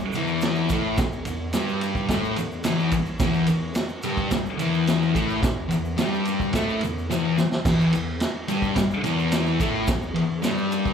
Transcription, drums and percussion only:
0.13 ride medium
0.13 shaker medium
0.27 shaker soft
0.41 snare loud
0.41 ride medium
0.41 shaker medium
0.55 shaker soft
0.69 kick medium
0.69 ride medium
0.69 shaker medium
0.98 kick loud
0.98 snare loud
0.98 ride medium
0.98 shaker loud
1.12 shaker soft
1.25 ride medium
1.25 shaker medium
1.53 snare loud
1.53 ride medium
1.53 shaker loud
1.69 shaker soft
1.81 ride medium
1.81 shaker medium
1.95 kick medium
1.95 shaker soft
2.09 kick medium
2.09 snare loud
2.09 ride medium
2.09 shaker loud
2.25 shaker soft
2.36 ride medium
2.36 shaker medium
2.52 shaker soft
2.64 snare loud
2.64 ride loud
2.64 shaker medium
2.79 shaker soft
2.92 kick medium
2.92 ride medium
2.92 shaker medium
3.06 shaker soft
3.20 kick loud
3.20 snare loud
3.20 ride loud
3.20 shaker medium
3.33 shaker soft
3.47 ride medium
3.47 shaker medium
3.75 snare loud
3.75 ride loud
3.75 shaker medium
3.89 shaker soft
4.03 ride medium
4.03 shaker medium
4.17 kick medium
4.17 shaker soft
4.31 kick medium
4.31 snare loud
4.31 ride medium
4.31 shaker medium
4.46 shaker soft
4.59 ride medium
4.59 shaker medium
4.74 shaker soft
4.87 snare loud
4.87 ride medium
4.87 shaker medium
5.02 shaker soft
5.15 kick medium
5.15 ride medium
5.15 shaker medium
5.30 shaker soft
5.43 kick loud
5.43 snare loud
5.43 ride medium
5.43 shaker loud
5.71 ride medium
5.71 shaker medium
5.85 shaker soft
5.98 snare loud
5.98 ride medium
5.98 shaker medium
6.14 shaker soft
6.25 ride medium
6.25 shaker medium
6.40 kick medium
6.40 shaker soft
6.53 kick medium
6.53 snare loud
6.53 ride medium
6.53 shaker medium
6.70 shaker soft
6.81 ride medium
6.81 shaker medium
6.98 shaker soft
7.09 snare medium
7.09 shaker medium
7.38 snare medium
7.38 shaker medium
7.52 snare medium
7.52 shaker soft
7.65 kick loud
7.65 snare loud
7.65 crash loud
7.65 shaker medium
7.81 shaker soft
7.93 ride medium
7.93 shaker medium
8.20 snare loud
8.20 ride loud
8.20 shaker medium
8.48 ride medium
8.48 shaker medium
8.62 kick medium
8.62 shaker soft
8.76 kick medium
8.76 snare loud
8.76 ride loud
8.76 shaker medium
8.91 shaker soft
9.04 ride medium
9.04 shaker medium
9.19 shaker soft
9.32 snare loud
9.32 ride loud
9.32 shaker loud
9.46 shaker soft
9.60 kick medium
9.60 ride medium
9.60 shaker medium
9.88 kick loud
9.88 snare loud
9.88 ride loud
9.88 shaker loud
10.02 shaker soft
10.16 ride medium
10.43 snare loud
10.43 ride medium
10.43 shaker medium
10.57 shaker soft
10.72 ride medium
10.72 shaker medium
10.85 kick medium
10.85 shaker soft

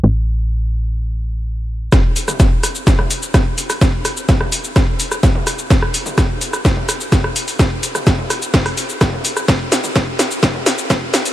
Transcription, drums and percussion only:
1.92 kick loud
1.92 cross-stick soft
1.92 snare soft
1.92 shaker medium
2.16 open hi-hat loud
2.16 shaker medium
2.28 cross-stick soft
2.28 mid tom medium
2.28 shaker medium
2.40 kick loud
2.40 snare soft
2.40 shaker medium
2.63 cross-stick soft
2.63 open hi-hat medium
2.63 shaker medium
2.75 shaker medium
2.87 kick loud
2.87 snare soft
2.87 shaker medium
2.99 cross-stick soft
2.99 mid tom medium
3.10 open hi-hat medium
3.10 shaker medium
3.22 shaker medium
3.34 kick loud
3.34 cross-stick soft
3.34 snare soft
3.34 shaker medium
3.58 open hi-hat loud
3.58 shaker medium
3.70 cross-stick soft
3.70 open hi-hat medium
3.70 shaker medium
3.81 kick loud
3.81 snare soft
3.81 shaker medium
4.05 cross-stick soft
4.05 open hi-hat loud
4.05 shaker medium
4.17 shaker medium
4.29 kick loud
4.29 snare medium
4.29 shaker medium
4.41 cross-stick soft
4.41 mid tom medium
4.52 open hi-hat loud
4.52 shaker medium
4.64 shaker medium
4.76 kick loud
4.76 cross-stick soft
4.76 snare medium
4.76 shaker medium
5.00 open hi-hat loud
5.00 shaker medium
5.12 cross-stick soft
5.12 shaker medium
5.23 kick loud
5.23 snare medium
5.23 shaker medium
5.35 mid tom medium
5.47 cross-stick soft
5.47 open hi-hat loud
5.47 shaker medium
5.59 shaker medium
5.70 kick loud
5.70 snare medium
5.70 shaker medium
5.82 cross-stick medium
5.94 open hi-hat loud
5.94 shaker medium
6.06 mid tom medium
6.06 shaker medium
6.18 kick loud
6.18 cross-stick soft
6.18 snare medium
6.18 shaker medium
6.41 open hi-hat loud
6.41 shaker medium
6.53 cross-stick medium
6.53 shaker medium
6.65 kick loud
6.65 snare medium
6.65 shaker medium
6.77 mid tom medium
6.89 cross-stick soft
6.89 open hi-hat loud
6.89 shaker medium
7.01 shaker medium
7.12 kick loud
7.12 snare medium
7.12 shaker medium
7.24 cross-stick soft
7.36 open hi-hat loud
7.36 shaker medium
7.48 open hi-hat medium
7.48 shaker medium
7.59 kick loud
7.59 cross-stick medium
7.59 snare medium
7.59 shaker medium
7.83 open hi-hat loud
7.83 shaker medium
7.95 cross-stick medium
7.95 mid tom medium
7.95 shaker soft
8.07 kick loud
8.07 snare medium
8.07 shaker medium
8.19 mid tom medium
8.30 cross-stick medium
8.30 open hi-hat loud
8.30 shaker medium
8.42 shaker medium
8.54 kick loud
8.54 snare medium
8.54 shaker medium
8.66 cross-stick soft
8.66 open hi-hat medium
8.77 open hi-hat loud
8.77 shaker medium
8.89 shaker medium
9.01 kick loud
9.01 cross-stick medium
9.01 snare medium
9.01 shaker medium
9.13 mid tom medium
9.25 open hi-hat loud
9.25 shaker medium
9.37 cross-stick medium
9.37 shaker medium
9.48 kick loud
9.48 snare medium
9.48 shaker medium
9.72 snare medium
9.72 open hi-hat loud
9.72 shaker medium
9.84 mid tom medium
9.84 shaker medium
9.96 kick loud
9.96 snare medium
9.96 shaker medium
10.19 snare medium
10.19 open hi-hat loud
10.19 shaker medium
10.31 shaker medium
10.43 kick loud
10.43 snare medium
10.43 shaker medium
10.55 mid tom medium
10.66 snare medium
10.66 open hi-hat loud
10.66 shaker medium
10.78 shaker medium
10.90 kick loud
10.90 snare medium
10.90 shaker medium
11.14 snare medium
11.14 open hi-hat loud
11.14 shaker medium
11.25 open hi-hat medium
11.25 shaker medium

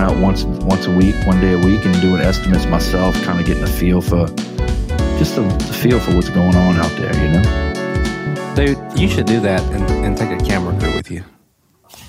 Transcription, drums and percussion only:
0.09 kick loud
0.09 closed hi-hat medium
0.40 closed hi-hat medium
0.61 closed hi-hat soft
0.70 snare loud
0.70 closed hi-hat medium
1.01 kick medium
1.01 open hi-hat medium
1.22 kick loud
1.22 closed hi-hat medium
1.32 closed hi-hat medium
1.63 kick medium
1.63 closed hi-hat medium
1.83 closed hi-hat medium
1.93 snare loud
1.93 closed hi-hat medium
2.24 kick loud
2.24 open hi-hat medium
2.44 closed hi-hat medium
2.54 kick loud
2.54 closed hi-hat medium
2.85 closed hi-hat medium
3.05 closed hi-hat soft
3.15 snare loud
3.15 closed hi-hat medium
3.46 kick medium
3.46 open hi-hat medium
3.66 kick medium
3.66 snare medium
3.66 closed hi-hat medium
3.76 closed hi-hat medium
4.07 kick medium
4.07 closed hi-hat medium
4.27 closed hi-hat medium
4.37 snare loud
4.37 closed hi-hat medium
4.58 kick loud
4.68 kick loud
4.68 snare medium
4.68 open hi-hat medium
4.89 closed hi-hat medium
4.99 kick loud
4.99 closed hi-hat medium
4.99 crash loud
4.99 tambourine medium
5.30 closed hi-hat medium
5.30 tambourine medium
5.50 kick medium
5.50 closed hi-hat soft
5.60 snare loud
5.60 closed hi-hat medium
5.60 tambourine loud
5.91 kick medium
5.91 open hi-hat medium
6.11 kick loud
6.11 closed hi-hat medium
6.21 closed hi-hat medium
6.21 tambourine medium
6.52 kick loud
6.52 closed hi-hat medium
6.52 tambourine medium
6.73 closed hi-hat medium
6.83 snare loud
6.83 closed hi-hat medium
6.83 tambourine medium
7.13 kick loud
7.13 snare medium
7.13 closed hi-hat medium
7.13 tambourine medium
7.34 closed hi-hat medium
7.44 kick loud
7.44 closed hi-hat medium
7.44 tambourine medium
7.75 closed hi-hat medium
7.75 tambourine medium
7.95 kick loud
7.95 closed hi-hat soft
8.05 snare loud
8.05 closed hi-hat medium
8.05 tambourine loud
8.36 open hi-hat medium
8.56 kick loud
8.56 closed hi-hat medium
8.67 closed hi-hat medium
8.67 tambourine medium
8.97 kick medium
8.97 closed hi-hat medium
8.97 tambourine medium
9.17 closed hi-hat medium
9.27 snare loud
9.27 closed hi-hat medium
9.27 tambourine medium
9.58 kick loud
9.58 snare medium
9.58 closed hi-hat medium
9.58 tambourine medium
9.78 closed hi-hat medium
9.88 kick loud
9.88 closed hi-hat medium
9.88 tambourine medium
10.19 closed hi-hat medium
10.19 tambourine medium
10.40 kick loud
10.40 closed hi-hat soft
10.49 snare loud
10.49 closed hi-hat medium
10.49 tambourine loud
10.80 kick medium
10.80 open hi-hat medium

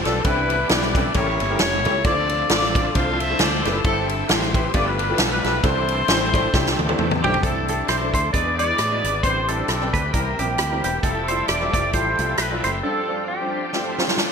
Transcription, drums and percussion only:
0.05 snare soft
0.05 ride medium
0.24 kick loud
0.24 ride medium
0.50 ride medium
0.69 snare loud
0.69 ride medium
0.82 snare soft
0.95 kick loud
0.95 ride medium
1.14 kick loud
1.14 ride medium
1.40 ride medium
1.59 snare loud
1.59 ride medium
1.85 ride medium
2.04 kick loud
2.04 ride medium
2.29 ride medium
2.49 snare loud
2.49 ride medium
2.62 snare soft
2.75 kick loud
2.75 ride medium
2.95 kick loud
2.95 ride medium
3.20 ride medium
3.39 snare loud
3.39 ride medium
3.65 snare soft
3.65 ride medium
3.85 kick loud
3.85 ride medium
4.09 ride medium
4.29 snare loud
4.29 ride medium
4.42 snare soft
4.54 kick loud
4.54 ride medium
4.74 kick loud
4.74 ride medium
4.99 ride medium
5.18 snare loud
5.18 ride medium
5.44 snare soft
5.44 ride medium
5.64 kick loud
5.64 ride medium
5.88 ride medium
6.08 snare loud
6.08 ride medium
6.34 kick loud
6.34 ride medium
6.53 kick loud
6.53 snare medium
6.66 snare medium
6.79 high tom medium
6.89 high tom medium
6.99 mid tom medium
7.11 mid tom medium
7.24 floor tom loud
7.34 floor tom loud
7.43 kick loud
7.43 closed hi-hat medium
7.68 closed hi-hat medium
7.88 cross-stick loud
7.88 closed hi-hat medium
8.14 kick medium
8.14 closed hi-hat medium
8.34 kick medium
8.34 closed hi-hat medium
8.59 closed hi-hat medium
8.78 cross-stick loud
8.78 closed hi-hat medium
9.04 cross-stick soft
9.04 closed hi-hat medium
9.23 kick loud
9.23 closed hi-hat medium
9.48 closed hi-hat medium
9.68 cross-stick medium
9.68 closed hi-hat medium
9.81 cross-stick soft
9.94 kick medium
9.94 closed hi-hat medium
10.14 kick medium
10.14 closed hi-hat medium
10.39 closed hi-hat medium
10.58 cross-stick loud
10.58 closed hi-hat medium
10.84 cross-stick soft
10.84 closed hi-hat medium
11.03 kick medium
11.03 closed hi-hat medium
11.28 closed hi-hat medium
11.48 cross-stick loud
11.48 closed hi-hat medium
11.60 cross-stick soft
11.73 kick medium
11.73 closed hi-hat medium
11.93 kick medium
11.93 closed hi-hat medium
12.18 closed hi-hat medium
12.37 cross-stick loud
12.37 closed hi-hat medium
12.64 cross-stick soft
12.64 closed hi-hat medium
13.73 snare soft
13.98 snare medium
14.08 snare medium
14.17 snare medium

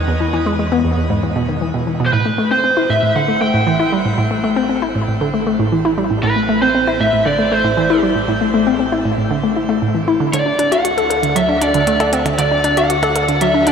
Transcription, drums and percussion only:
10.33 closed hi-hat medium
10.59 closed hi-hat medium
10.72 closed hi-hat soft
10.85 closed hi-hat medium
10.98 closed hi-hat soft
11.11 closed hi-hat medium
11.23 closed hi-hat medium
11.36 closed hi-hat medium
11.62 closed hi-hat medium
11.74 closed hi-hat soft
11.87 closed hi-hat medium
12.00 closed hi-hat soft
12.00 percussion blips medium
12.13 closed hi-hat medium
12.26 closed hi-hat medium
12.26 percussion blips medium
12.39 closed hi-hat medium
12.64 closed hi-hat medium
12.77 closed hi-hat medium
12.90 closed hi-hat medium
13.03 closed hi-hat soft
13.03 percussion blips medium
13.16 closed hi-hat medium
13.28 closed hi-hat medium
13.41 closed hi-hat medium
13.67 closed hi-hat medium

